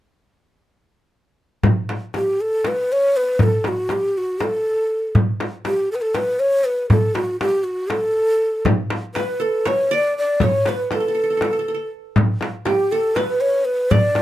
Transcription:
1.63 frame drum, darbuka dum
1.89 darbuka tek, frame drum
2.14 G4, darbuka tek, frame drum
2.41 A4
2.64 B4, darbuka tek, frame drum
2.92 C#5
3.17 B4
3.39 A4, frame drum, darbuka dum
3.64 F#4, darbuka tek, frame drum
3.89 G4, darbuka tek, frame drum
4.18 F#4
4.40 A4, darbuka tek, frame drum
5.15 darbuka dum, frame drum
5.40 darbuka tek, frame drum
5.65 G4, darbuka tek, frame drum
5.92 A4 B4
6.01 A4
6.15 B4, darbuka tek, frame drum
6.40 C#5
6.65 B4
6.90 A4, darbuka dum, frame drum
7.15 F#4, darbuka tek, frame drum
7.40 G4, darbuka tek, frame drum
7.64 F#4
7.90 A4, darbuka tek, frame drum
8.04 darbuka ka
8.16 darbuka ka
8.65 darbuka dum, frame drum
8.90 darbuka tek, frame drum
9.15 B4, darbuka tek, frame drum
9.40 A4
9.65 C#5, darbuka tek, frame drum
9.91 D5
10.18 D5
10.40 C#5, frame drum, darbuka dum
10.66 B4, darbuka tek, frame drum
10.91 A4, darbuka tek, frame drum
11.00 A4
11.08 A4
11.15 A4
11.24 A4
11.30 A4
11.37 A4, frame drum
11.42 A4, darbuka tek
11.53 A4
11.59 A4
11.68 A4
11.74 A4
12.16 frame drum, darbuka dum
12.41 darbuka tek, frame drum
12.65 G4, darbuka tek, frame drum
12.92 A4
13.16 B4, darbuka tek, frame drum
13.41 C#5
13.65 B4
13.91 D5, frame drum, darbuka dum
14.15 darbuka tek, frame drum

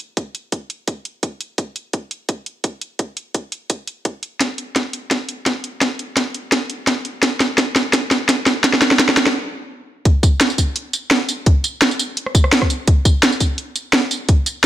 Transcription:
0.17 kick, closed hi-hat
0.35 closed hi-hat
0.52 kick, closed hi-hat
0.70 closed hi-hat
0.88 kick, closed hi-hat
1.05 closed hi-hat
1.23 kick, closed hi-hat
1.41 closed hi-hat
1.58 kick, closed hi-hat
1.76 closed hi-hat
1.93 kick, closed hi-hat
2.11 closed hi-hat
2.29 kick, closed hi-hat
2.46 closed hi-hat
2.64 kick, closed hi-hat
2.81 closed hi-hat
2.99 kick, closed hi-hat
3.17 closed hi-hat
3.34 kick, closed hi-hat
3.52 closed hi-hat
3.70 kick, closed hi-hat
3.87 closed hi-hat
4.05 kick, closed hi-hat
4.23 closed hi-hat
4.40 kick, snare, closed hi-hat
4.58 closed hi-hat
4.76 kick, snare, closed hi-hat
4.93 closed hi-hat
5.11 kick, snare, closed hi-hat
5.29 closed hi-hat
5.46 kick, snare, closed hi-hat
5.64 closed hi-hat
5.81 kick, snare, closed hi-hat
5.99 closed hi-hat
6.17 kick, snare, closed hi-hat
6.34 closed hi-hat
6.52 kick, snare, closed hi-hat
6.70 closed hi-hat
6.87 kick, snare, closed hi-hat
7.05 closed hi-hat
7.23 kick, snare, closed hi-hat
7.40 snare, closed hi-hat
7.58 kick, snare, closed hi-hat
7.76 snare, closed hi-hat
7.93 kick, snare, closed hi-hat
8.11 snare, closed hi-hat
8.29 kick, snare, closed hi-hat
8.46 snare, closed hi-hat
8.64 kick, snare, closed hi-hat
8.73 snare
8.82 snare, closed hi-hat
8.91 snare
8.99 kick, snare, closed hi-hat
9.09 snare
9.17 snare, closed hi-hat
9.26 snare, closed hi-hat
10.05 kick, closed hi-hat
10.23 kick, closed hi-hat, tambourine
10.41 snare, closed hi-hat, tambourine
10.50 tambourine
10.58 kick, open hi-hat, tambourine
10.76 closed hi-hat
10.93 closed hi-hat, tambourine
11.11 snare, closed hi-hat
11.29 open hi-hat, tambourine
11.46 kick, closed hi-hat
11.64 closed hi-hat, tambourine
11.82 snare, closed hi-hat, tambourine
11.91 tambourine
11.99 open hi-hat, tambourine
12.17 closed hi-hat
12.26 cross-stick
12.35 kick, closed hi-hat, tambourine
12.44 cross-stick
12.52 snare, closed hi-hat
12.62 kick, cross-stick
12.70 open hi-hat, tambourine
12.88 kick, closed hi-hat
13.05 kick, closed hi-hat, tambourine
13.23 snare, closed hi-hat, tambourine
13.32 tambourine
13.40 kick, open hi-hat, tambourine
13.58 closed hi-hat
13.76 closed hi-hat, tambourine
13.93 snare, closed hi-hat
14.11 open hi-hat, tambourine
14.29 kick, closed hi-hat
14.46 closed hi-hat, tambourine

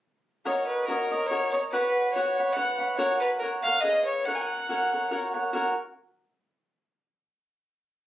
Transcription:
0.45 F#4 A#4 C#5 D#5
0.67 B4
0.86 F#4 A#4
0.90 C#5 D#5
1.11 A#4 C#5 D#5
1.26 C#5
1.31 F#4 A#4 C#5 D#5
1.51 C#5 D#5
1.56 A#4
1.71 F#4 B4 C#5 F#5
2.12 F#4 C#5
2.17 B4 C#5 F#5
2.38 B4 C#5 F#5
2.53 F#4 B4 F#5
2.58 C#5 F#5
2.78 B4 C#5 F#5
2.97 F#4 A#4 C#5 F#5
3.21 B4
3.39 F#4 A#4 C#5
3.44 F#5
3.63 C#5 F5 F#5
3.67 A#4
3.81 G#4 B4 C#5 D#5
3.85 F5
4.05 C#5
4.25 F#4 A#4 C#5 F#5
4.35 G#5
4.41 F#5
4.69 F#4 A#4 C#5 F#5
4.92 A#4 C#5 F#5
5.11 F#4 A#4 C#5 F#5
5.34 A#4 C#5 F#5
5.53 F#4 A#4 C#5 F#5

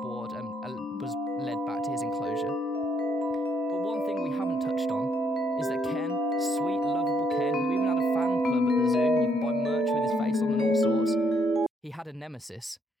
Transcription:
Already playing: A3 C5 C6
0.00 B5
0.26 C6
0.53 B5
0.78 D4
1.03 F5
1.27 B4
1.52 B5
1.75 F5
2.00 B4
2.25 A4
2.49 D4
2.75 E5
2.99 B4
3.21 B5
3.45 E5
3.70 B4
3.94 D5
4.17 C4
4.42 E5
4.65 B4
4.90 B5
5.13 E5
5.36 B4
5.61 G4
5.86 D4
6.10 F5
6.32 B4
6.57 B5
6.83 F5
7.07 B4
7.30 A4
7.54 C4
7.77 E5
8.00 B4
8.22 B5
8.45 B3
8.70 A#4
8.93 A#4 D#5
9.17 A#3
9.42 D5
9.65 A4
9.88 A5
10.10 A3
10.34 G#4
10.59 G#4 C#5
10.83 E4
11.08 D5
11.31 G#4
11.56 G#5

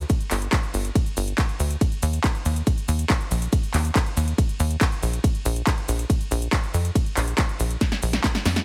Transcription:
0.10 kick, closed hi-hat, ride, shaker
0.21 closed hi-hat, shaker
0.31 G1, clap, open hi-hat, shaker
0.42 closed hi-hat, shaker
0.53 kick, clap, closed hi-hat, ride, shaker
0.63 closed hi-hat, shaker
0.74 G1, open hi-hat, shaker
0.85 closed hi-hat, shaker
0.95 kick, closed hi-hat, ride, shaker
1.06 closed hi-hat, shaker
1.17 G1, open hi-hat, shaker
1.28 closed hi-hat, shaker
1.38 kick, clap, closed hi-hat, ride, shaker
1.49 closed hi-hat, shaker
1.60 D2, open hi-hat, shaker
1.71 closed hi-hat, shaker
1.81 kick, closed hi-hat, ride, shaker
1.92 closed hi-hat, shaker
2.03 D#2, open hi-hat, shaker
2.13 closed hi-hat, shaker
2.24 kick, clap, closed hi-hat, ride, shaker
2.35 closed hi-hat, shaker
2.45 D#2, open hi-hat, shaker
2.56 closed hi-hat, shaker
2.67 kick, closed hi-hat, ride, shaker
2.78 closed hi-hat, shaker
2.88 D#2, open hi-hat, shaker
2.99 closed hi-hat, shaker
3.10 kick, clap, closed hi-hat, ride, shaker
3.21 closed hi-hat, shaker
3.31 A#1, open hi-hat, shaker
3.42 closed hi-hat, shaker
3.53 kick, closed hi-hat, ride, shaker
3.63 closed hi-hat, shaker
3.74 D#2, clap, open hi-hat, shaker
3.85 closed hi-hat, shaker
3.95 kick, clap, closed hi-hat, ride, shaker
4.06 closed hi-hat, shaker
4.17 D#2, open hi-hat, shaker
4.28 closed hi-hat, shaker
4.38 kick, closed hi-hat, ride, shaker
4.49 closed hi-hat, shaker
4.60 D#2, open hi-hat, shaker
4.71 closed hi-hat, shaker
4.81 kick, clap, closed hi-hat, ride, shaker
4.92 closed hi-hat, shaker
5.03 A#1, open hi-hat, shaker
5.13 closed hi-hat, shaker
5.24 kick, closed hi-hat, ride, shaker
5.35 closed hi-hat, shaker
5.45 A#1, open hi-hat, shaker
5.56 closed hi-hat, shaker
5.67 kick, clap, closed hi-hat, ride, shaker
5.78 closed hi-hat, shaker
5.88 A#1, open hi-hat, shaker
5.99 closed hi-hat, shaker
6.10 kick, closed hi-hat, ride, shaker
6.21 closed hi-hat, shaker
6.31 A#1, open hi-hat, shaker
6.42 closed hi-hat, shaker
6.53 kick, clap, closed hi-hat, ride, shaker
6.63 closed hi-hat, shaker
6.74 F2, open hi-hat, shaker
6.85 closed hi-hat, shaker
6.95 kick, closed hi-hat, ride, shaker
7.06 closed hi-hat, shaker
7.17 A#1, clap, open hi-hat, shaker
7.28 closed hi-hat, shaker
7.38 kick, clap, closed hi-hat, ride, shaker
7.49 closed hi-hat, shaker
7.60 A#1, open hi-hat, shaker
7.71 closed hi-hat, shaker
7.81 kick, snare, closed hi-hat, ride, shaker
7.92 snare, closed hi-hat, shaker
8.03 A#1, open hi-hat, shaker
8.13 snare, closed hi-hat, shaker
8.24 kick, snare, clap, closed hi-hat, ride, shaker
8.35 snare, closed hi-hat, shaker
8.45 F2, snare, open hi-hat, shaker
8.56 snare, closed hi-hat, shaker

